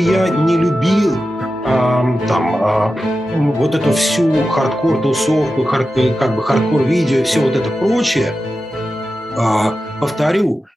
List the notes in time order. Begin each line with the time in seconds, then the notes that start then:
Already playing: A3
0.05 A1 A2 A3 E4 A4 C5 A5
0.32 A2 A3 E4 A5
0.58 A1 A2 A3 C4 E5
0.85 A2 A3 C5
1.11 A1 A2 A3 E4 A5
1.38 A2 A3 C4 E5
1.66 A1 A2 A3 C5
2.20 A1 A2 A3 C5
2.47 A2 A3 E4 A5
2.73 A1 A2 A3 C4 E5
3.01 A2 A3 C5
3.27 A1 A2 A3 E4 A5
3.54 A2 A3 C4 E5
3.80 A1 A2 A3 C5 D5
4.07 A2 A3 E4 A5
4.34 A1 A2 A3 E4 A4 C5 A5 C7
4.61 A2 A3 E4 A5
4.88 A1 A2 A3 C4 E5
5.13 A2 A3 C5
5.41 A1 A2 A3 E4 A5 F#6
5.68 A2 A3 C4 E5
5.95 A1 A2 A3 C5
6.48 A1 A2 A3 B4 C5
6.77 A2 A3 E4 A5
7.04 A1 A2 A3 C4 E5
7.32 A2 A3 C5
7.60 A1 A2 A3 E4 A5
7.88 A2 A3 C4 E5
8.15 A1 A2 A3 C5
8.44 A2 A3 E4 A5
8.72 A1 A2 A3 E4 A4 C5 A5
9.02 A2 A3 E4 A5
9.30 A1 A2 A3 C4 E5
9.58 A2 A3 C5
9.86 A1 A2 A3 E4 A5
10.14 A2 A3 C4 E5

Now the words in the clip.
я не любил э, там э, вот эту всю хардкор-тусовку, хард, как бы хардкор-видео и все вот это прочее, а, повторю,